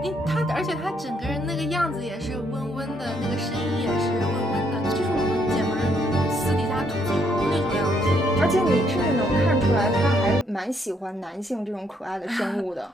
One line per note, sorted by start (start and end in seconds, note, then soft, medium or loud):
0.00 0.27 D3 soft
0.00 0.16 A3 soft
0.00 0.27 A3 soft
0.00 0.17 D4 soft
0.00 0.27 D4 soft
0.00 0.27 A4 soft
0.00 0.16 D5 soft
0.00 0.27 D5 soft
0.00 0.24 A#5 medium
0.24 1.05 D#2 soft
0.24 1.26 D#3 soft
0.24 1.05 D#3 medium
0.24 0.74 C6 medium
0.58 1.56 G3 soft
0.75 0.91 A#5 medium
0.90 1.15 G3 soft
0.90 1.89 G4 soft
0.90 1.15 G4 soft
0.90 1.15 A#4 soft
0.90 1.89 A#4 soft
0.90 1.23 G5 medium
1.23 2.05 D2 medium
1.23 2.04 D3 medium
1.23 2.23 D3 soft
1.23 2.22 D5 medium
1.57 2.26 G3 soft
1.89 2.15 G3 soft
1.89 2.26 G4 soft
1.89 2.15 G4 soft
1.89 2.26 A#4 soft
1.89 2.16 A#4 soft
2.23 3.04 D2 soft
2.23 3.03 D3 medium
2.23 3.25 D3 soft
2.23 2.69 A3 soft
2.56 3.25 A3 soft
2.73 2.89 C4 soft
2.88 3.22 D4 soft
2.88 3.25 F#4 soft
2.88 3.05 F#4 soft
2.88 3.14 A4 soft
2.88 3.25 A4 soft
3.04 4.00 G2 soft
3.04 3.21 C4 soft
3.04 3.13 D#4 soft
3.08 4.15 A#3 soft
3.13 4.18 D4 soft
3.17 5.17 G4 soft
3.22 3.31 G1 medium
3.22 3.36 G1 medium
3.22 3.30 G2 soft
3.22 4.15 A#3 soft
3.22 4.21 A#3 soft
3.22 3.30 A#3 soft
3.22 4.16 D4 soft
3.22 3.53 D4 soft
3.22 4.21 D4 soft
3.22 3.54 F4 medium
3.22 3.30 A#4 soft
3.22 3.30 G5 soft
3.54 3.68 G1 soft
3.54 3.64 G1 soft
3.54 3.62 G2 soft
3.54 3.62 A#3 soft
3.54 3.85 D#4 medium
3.54 3.87 G4 medium
3.54 3.62 A#4 soft
3.54 3.63 G5 soft
3.87 4.01 G1 soft
3.87 3.96 G1 soft
3.87 3.95 G2 soft
3.87 3.95 A#3 soft
3.87 4.17 F4 medium
3.87 4.19 A4 medium
3.87 3.95 A#4 soft
3.87 3.96 G5 soft
4.01 5.10 G2 soft
4.06 5.02 A3 soft
4.10 5.14 C#4 soft
4.15 5.11 A4 soft
4.19 4.33 G1 soft
4.19 4.29 G1 soft
4.19 4.27 G2 medium
4.19 7.06 A3 medium
4.19 7.08 A3 medium
4.19 5.16 C#4 soft
4.19 4.28 C#4 soft
4.19 4.81 G4 medium
4.19 4.28 A4 soft
4.19 4.83 B4 medium
4.19 6.08 G5 medium
4.19 4.27 A5 soft
4.51 4.65 G1 soft
4.51 4.61 G1 soft
4.51 4.59 G2 soft
4.51 4.59 C#4 soft
4.51 4.59 A4 soft
4.51 4.61 A5 soft
4.83 4.97 G1 soft
4.83 4.93 G1 medium
4.83 4.92 G2 soft
4.83 4.91 C#4 soft
4.83 5.14 F#4 medium
4.83 5.15 A4 medium
4.83 4.91 A4 soft
4.83 4.92 A5 soft
4.98 7.02 F#2 soft
5.03 7.04 A3 soft
5.07 6.92 D4 soft
5.12 5.24 D4 medium
5.12 7.08 A4 soft
5.12 5.23 A4 soft
5.16 5.29 F#1 medium
5.16 5.25 F#1 medium
5.16 5.24 F#2 medium
5.16 8.04 D4 soft
5.16 8.05 D4 soft
5.16 5.47 F#4 medium
5.16 5.48 A4 medium
5.16 5.25 A5 soft
5.47 5.61 F#1 medium
5.47 5.57 F#1 medium
5.47 5.56 F#2 soft
5.47 5.55 D4 soft
5.47 5.63 D4 medium
5.47 5.64 F#4 medium
5.47 5.55 A4 soft
5.47 5.57 A5 soft
5.62 5.78 D#4 medium
5.62 5.71 G4 medium
5.78 5.93 F#1 soft
5.78 5.89 F#1 medium
5.78 5.88 F#2 medium
5.78 5.94 D4 medium
5.78 5.87 D4 soft
5.78 5.86 F#4 medium
5.78 5.88 A4 soft
5.78 5.90 A5 soft
5.94 6.10 D#4 medium
5.94 6.12 G4 medium
6.11 6.25 F#1 medium
6.11 6.20 F#1 medium
6.11 6.19 F#2 medium
6.11 6.20 D4 medium
6.11 6.88 F#4 medium
6.11 6.90 A4 medium
6.11 6.20 A4 soft
6.11 7.06 A5 medium
6.11 6.21 A5 soft
6.44 6.57 F#1 medium
6.44 6.52 F#1 medium
6.44 6.52 F#2 medium
6.44 6.52 D4 soft
6.44 6.52 A4 soft
6.44 6.54 A5 soft
6.75 6.84 F#1 medium
6.75 6.89 F#1 medium
6.75 6.83 F#2 medium
6.75 6.85 D4 soft
6.75 6.84 A4 soft
6.75 6.85 A5 soft
6.89 7.97 G2 soft
6.89 7.06 D#4 medium
6.89 6.99 G4 medium
6.93 7.93 D4 soft
6.98 8.01 G4 soft
7.05 7.16 G1 medium
7.05 7.21 G1 medium
7.05 7.16 G2 medium
7.05 8.05 G3 medium
7.05 8.02 G3 soft
7.05 7.15 D4 medium
7.05 7.36 F4 medium
7.05 7.16 G4 medium
7.05 7.39 A4 medium
7.05 8.71 C6 medium
7.05 7.16 D6 medium
7.38 7.52 G1 medium
7.38 7.48 G1 medium
7.38 7.48 G2 medium
7.38 7.48 D4 soft
7.38 7.69 G4 medium
7.38 7.48 G4 medium
7.38 7.71 A#4 medium
7.38 7.49 D6 soft
7.70 7.79 G1 medium
7.70 7.85 G1 medium
7.70 7.79 G2 medium
7.70 7.81 D4 medium
7.70 7.81 G4 medium
7.70 7.86 A4 medium
7.70 7.78 C5 medium
7.70 7.78 D6 medium
7.84 8.92 F#2 medium
7.84 8.01 C5 medium
7.89 8.95 C4 soft
7.89 8.04 D#5 medium
7.94 8.88 D4 soft
7.99 8.99 A4 soft
7.99 8.62 A4 medium
7.99 8.11 A4 medium
8.03 8.17 F#1 medium
8.03 8.12 F#1 medium
8.03 8.11 F#2 medium
8.03 8.98 A3 medium
8.03 9.00 A3 medium
8.03 8.99 C4 medium
8.03 9.00 C4 medium
8.03 8.11 D4 medium
8.03 8.66 D5 medium
8.03 8.12 C6 medium
8.35 8.48 F#1 medium
8.35 8.44 F#1 medium
8.35 8.44 F#2 medium
8.35 8.43 D4 medium
8.35 8.43 A4 medium
8.35 8.44 C6 medium
8.66 8.75 F#1 medium
8.66 8.81 F#1 medium
8.66 8.74 F#2 medium
8.66 8.75 D4 medium
8.66 8.96 A4 medium
8.66 8.75 A4 medium
8.66 8.98 C5 medium
8.66 8.77 C6 medium
8.81 10.41 G2 medium
8.85 10.41 A#3 soft
8.89 10.41 D4 soft
8.94 9.06 D4 medium
8.94 10.41 G4 soft
8.94 9.06 G4 medium
8.94 9.58 A4 medium
8.98 9.07 G1 medium
8.98 9.13 G1 medium
8.98 9.06 G2 medium
8.98 10.41 G3 medium
8.98 10.41 A#3 medium
8.98 9.61 C5 loud
8.98 9.94 A#5 medium
8.98 9.07 A#5 medium
9.29 9.38 G1 medium
9.29 9.45 G1 medium
9.29 9.38 G2 medium
9.29 9.37 D4 medium
9.29 9.37 G4 medium
9.29 9.40 A#5 medium
9.61 9.70 G1 medium
9.61 9.77 G1 medium
9.61 9.69 G2 medium
9.61 9.69 D4 medium
9.61 9.69 G4 medium
9.61 9.78 G4 medium
9.61 9.79 A#4 medium
9.61 9.70 A#5 medium
9.78 9.93 A4 medium
9.78 9.95 C5 medium
9.93 10.03 G1 medium
9.93 10.09 G1 medium
9.93 10.02 G2 medium
9.93 10.01 D4 medium
9.93 10.02 G4 medium
9.93 10.41 A#4 medium
9.93 10.41 D5 medium
9.93 10.26 G5 medium
9.93 10.01 A#5 medium
10.25 10.35 G1 medium
10.25 10.40 G1 medium
10.25 10.34 G2 medium
10.25 10.34 D4 medium
10.25 10.34 G4 medium
10.25 10.41 A#5 medium
10.25 10.34 A#5 medium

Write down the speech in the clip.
你他，而且他整个人那个样子也是温温的，那个声音也是温温的，就是我们姐们儿私底下吐槽的那种样子。而且你甚至能看出来，他还蛮喜欢男性这种可爱的生 物的。